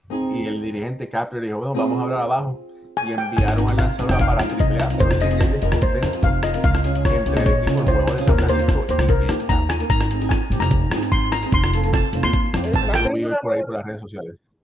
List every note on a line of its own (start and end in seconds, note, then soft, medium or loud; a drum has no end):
0.10 1.71 C4 medium
0.10 1.71 D#4 medium
0.10 1.72 G#4 medium
1.74 3.35 C4 medium
1.74 3.35 F4 medium
1.74 3.36 G#4 medium
2.97 3.06 G#5 medium
3.18 3.37 G5 medium
3.37 3.86 G#1 loud
3.37 3.80 G#5 medium
3.37 kick loud
3.37 closed hi-hat medium
3.37 shaker medium
3.48 cross-stick medium
3.57 3.64 C4 medium
3.57 3.65 D#4 medium
3.57 3.65 G#4 medium
3.57 closed hi-hat medium
3.57 shaker medium
3.67 3.87 C4 medium
3.67 3.87 D#4 medium
3.67 3.87 G4 medium
3.67 closed hi-hat medium
3.67 shaker soft
3.78 4.07 F5 medium
3.78 kick medium
3.78 cross-stick medium
3.78 closed hi-hat medium
3.78 shaker medium
3.98 4.08 G#1 medium
3.98 4.24 C4 medium
3.98 4.24 D#4 medium
3.98 4.24 G#4 medium
3.98 closed hi-hat medium
3.98 shaker medium
4.09 4.33 F1 medium
4.09 4.21 G5 medium
4.09 cross-stick medium
4.09 closed hi-hat soft
4.09 shaker soft
4.19 4.63 F5 medium
4.19 kick medium
4.19 closed hi-hat soft
4.19 shaker medium
4.30 shaker soft
4.39 4.56 G#2 medium
4.39 4.46 C4 medium
4.39 4.46 D#4 medium
4.39 4.46 G#4 medium
4.39 cross-stick medium
4.39 closed hi-hat medium
4.39 shaker medium
4.49 4.74 C4 medium
4.49 4.75 D#4 medium
4.49 4.75 G#4 medium
4.49 closed hi-hat medium
4.49 shaker soft
4.59 4.92 C2 medium
4.59 5.03 D#5 medium
4.59 kick medium
4.59 closed hi-hat medium
4.59 shaker medium
4.70 shaker soft
4.80 cross-stick medium
4.80 closed hi-hat medium
4.80 shaker medium
4.90 5.01 C4 medium
4.90 5.01 D#4 medium
4.90 5.01 F4 medium
4.90 closed hi-hat medium
4.90 shaker soft
5.00 5.48 F1 medium
5.00 5.22 C5 medium
5.00 kick loud
5.00 closed hi-hat medium
5.00 shaker medium
5.11 cross-stick medium
5.21 5.28 C4 medium
5.21 5.28 F4 medium
5.21 5.28 G#4 medium
5.21 5.61 D#5 medium
5.21 closed hi-hat medium
5.21 shaker medium
5.31 5.50 C4 medium
5.31 5.50 F4 medium
5.31 5.51 G#4 medium
5.31 closed hi-hat medium
5.31 shaker soft
5.41 kick medium
5.41 cross-stick medium
5.41 closed hi-hat medium
5.41 shaker medium
5.62 5.71 F1 medium
5.62 5.87 C4 medium
5.62 5.87 F4 medium
5.62 5.87 A#4 medium
5.62 5.84 D#5 medium
5.62 closed hi-hat medium
5.62 shaker medium
5.72 5.97 D#2 medium
5.72 cross-stick medium
5.72 closed hi-hat soft
5.82 6.25 C5 medium
5.82 kick medium
5.82 closed hi-hat soft
5.82 shaker medium
5.93 shaker soft
6.02 6.19 F2 medium
6.02 6.09 C4 medium
6.02 6.10 F4 medium
6.02 6.10 A#4 medium
6.02 cross-stick medium
6.02 closed hi-hat medium
6.02 shaker medium
6.13 6.38 C4 medium
6.13 6.38 F4 medium
6.13 6.38 G#4 medium
6.13 closed hi-hat medium
6.13 shaker soft
6.22 6.55 F1 medium
6.22 6.43 F5 medium
6.22 kick medium
6.22 closed hi-hat soft
6.22 shaker medium
6.34 shaker soft
6.43 6.65 D#5 medium
6.43 cross-stick medium
6.43 closed hi-hat medium
6.43 shaker medium
6.54 6.64 C4 medium
6.54 6.64 F4 medium
6.54 6.65 A#4 medium
6.54 closed hi-hat medium
6.54 shaker soft
6.64 7.12 C#2 loud
6.64 7.06 F5 medium
6.64 kick loud
6.64 closed hi-hat medium
6.64 shaker medium
6.75 cross-stick medium
6.84 6.90 C#4 medium
6.84 6.91 F4 medium
6.84 6.91 G#4 medium
6.84 closed hi-hat medium
6.84 shaker medium
6.94 7.13 C#4 medium
6.94 7.13 F4 medium
6.94 7.13 G#4 medium
6.94 closed hi-hat medium
6.94 shaker soft
7.05 7.37 C#5 medium
7.05 kick medium
7.05 cross-stick medium
7.05 closed hi-hat medium
7.05 shaker medium
7.25 7.34 C#2 medium
7.25 7.50 C#4 medium
7.25 7.50 F4 medium
7.25 7.50 G4 medium
7.25 closed hi-hat medium
7.25 shaker medium
7.36 7.59 A#1 medium
7.36 7.46 D#5 medium
7.36 cross-stick medium
7.36 closed hi-hat medium
7.36 shaker soft
7.46 7.88 C#5 medium
7.46 kick medium
7.46 closed hi-hat medium
7.46 shaker medium
7.58 shaker soft
7.66 7.82 C#3 medium
7.66 7.73 C#4 medium
7.66 7.73 F4 medium
7.66 7.73 G#4 medium
7.66 cross-stick medium
7.66 closed hi-hat medium
7.66 shaker medium
7.77 8.01 C#4 medium
7.77 8.02 F4 medium
7.77 8.02 G#4 medium
7.77 closed hi-hat medium
7.77 shaker soft
7.86 8.18 C#2 medium
7.86 8.25 C5 medium
7.86 kick medium
7.86 closed hi-hat medium
7.86 shaker medium
7.98 shaker soft
8.08 cross-stick medium
8.08 closed hi-hat medium
8.08 shaker medium
8.17 8.27 C#4 medium
8.17 8.28 F4 medium
8.17 8.28 G#4 medium
8.17 closed hi-hat medium
8.17 shaker soft
8.28 8.75 D#2 medium
8.28 8.49 A#4 medium
8.28 kick loud
8.28 closed hi-hat medium
8.28 shaker medium
8.37 cross-stick medium
8.37 shaker soft
8.47 8.54 A#3 medium
8.47 8.54 D#4 medium
8.47 8.54 G4 medium
8.47 8.86 C5 medium
8.47 closed hi-hat medium
8.47 shaker medium
8.58 8.76 A#3 medium
8.58 8.77 D#4 medium
8.58 8.77 F4 medium
8.58 closed hi-hat medium
8.58 shaker soft
8.67 kick medium
8.67 cross-stick medium
8.67 closed hi-hat medium
8.67 shaker medium
8.79 shaker soft
8.88 8.97 D#2 medium
8.88 9.13 A#3 medium
8.88 9.13 D#4 medium
8.88 9.13 G4 medium
8.88 8.99 C5 medium
8.88 closed hi-hat medium
8.88 shaker medium
8.98 9.22 C2 medium
8.98 cross-stick medium
8.98 closed hi-hat soft
8.98 shaker soft
9.08 9.47 A#4 medium
9.08 kick medium
9.08 closed hi-hat soft
9.08 shaker medium
9.19 shaker soft
9.29 9.45 D#3 medium
9.29 9.35 A#3 medium
9.29 9.35 D#4 medium
9.29 9.35 G4 medium
9.29 cross-stick medium
9.29 closed hi-hat medium
9.29 shaker medium
9.40 9.64 A#3 medium
9.40 9.64 D#4 soft
9.40 9.65 G4 medium
9.40 closed hi-hat soft
9.49 9.81 D#2 medium
9.49 9.70 A#5 medium
9.49 kick medium
9.49 closed hi-hat medium
9.49 shaker medium
9.59 shaker soft
9.69 9.90 G#5 medium
9.69 cross-stick medium
9.69 closed hi-hat medium
9.69 shaker medium
9.79 9.89 A#3 medium
9.79 9.90 D#4 medium
9.79 9.90 A#4 medium
9.79 closed hi-hat medium
9.79 shaker soft
9.89 10.37 G#1 medium
9.89 10.32 A#5 medium
9.89 kick medium
9.89 closed hi-hat medium
9.89 shaker medium
10.01 cross-stick medium
10.09 10.17 C4 medium
10.09 10.17 D#4 medium
10.09 10.17 G#4 medium
10.09 closed hi-hat medium
10.09 shaker medium
10.20 10.39 C4 medium
10.20 10.39 D#4 medium
10.20 10.39 G#4 medium
10.20 closed hi-hat medium
10.20 shaker soft
10.29 10.62 G#5 medium
10.29 kick medium
10.29 cross-stick medium
10.29 closed hi-hat medium
10.29 shaker medium
10.50 10.59 G#1 medium
10.50 10.76 C4 medium
10.50 10.76 D#4 medium
10.50 10.76 G4 medium
10.50 closed hi-hat medium
10.50 shaker medium
10.60 10.84 F1 medium
10.60 10.80 A#5 medium
10.60 cross-stick medium
10.60 closed hi-hat soft
10.60 shaker soft
10.71 kick medium
10.71 closed hi-hat soft
10.71 shaker medium
10.82 shaker soft
10.90 11.07 G#2 medium
10.90 10.98 C4 medium
10.90 10.99 D#4 medium
10.90 10.99 G#4 medium
10.90 cross-stick medium
10.90 closed hi-hat medium
10.90 shaker medium
11.02 11.26 C4 medium
11.02 11.27 D#4 medium
11.02 11.27 G#4 medium
11.02 closed hi-hat medium
11.02 shaker soft
11.11 11.44 G#1 medium
11.11 11.33 C6 medium
11.11 kick medium
11.11 closed hi-hat medium
11.11 shaker medium
11.23 shaker soft
11.32 11.53 A#5 medium
11.32 cross-stick medium
11.32 closed hi-hat medium
11.32 shaker medium
11.43 11.53 C4 medium
11.43 11.53 D#4 medium
11.43 11.53 G#4 medium
11.43 closed hi-hat medium
11.43 shaker soft
11.52 12.00 F1 loud
11.52 11.91 C6 loud
11.52 kick loud
11.52 closed hi-hat medium
11.52 shaker medium
11.64 cross-stick medium
11.73 11.79 C4 medium
11.73 11.79 F4 medium
11.73 11.80 A4 medium
11.73 closed hi-hat medium
11.73 shaker medium
11.84 12.02 C4 medium
11.84 12.02 F4 medium
11.84 12.02 A4 medium
11.84 closed hi-hat medium
11.84 shaker soft
11.93 12.25 A5 medium
11.93 kick medium
11.93 cross-stick medium
11.93 closed hi-hat medium
11.93 shaker medium
12.13 12.21 F1 medium
12.13 12.38 C4 medium
12.13 12.38 F4 medium
12.13 12.38 C5 medium
12.13 closed hi-hat medium
12.13 shaker medium
12.23 12.47 D#2 medium
12.23 12.43 C6 medium
12.23 cross-stick medium
12.23 closed hi-hat soft
12.23 shaker soft
12.33 kick medium
12.33 closed hi-hat medium
12.33 shaker medium
12.44 shaker soft
12.53 12.70 F2 medium
12.53 12.61 C4 medium
12.53 12.61 F4 medium
12.53 12.61 G4 medium
12.53 cross-stick medium
12.53 closed hi-hat medium
12.53 shaker medium
12.64 12.89 C4 medium
12.64 12.89 F4 medium
12.64 12.90 C5 medium
12.64 closed hi-hat medium
12.64 shaker soft
12.73 13.06 A1 medium
12.73 12.84 A5 medium
12.73 kick medium
12.73 closed hi-hat medium
12.73 shaker medium
12.85 shaker soft
12.94 13.07 G5 medium
12.94 cross-stick medium
12.94 closed hi-hat medium
12.94 shaker medium
13.04 closed hi-hat medium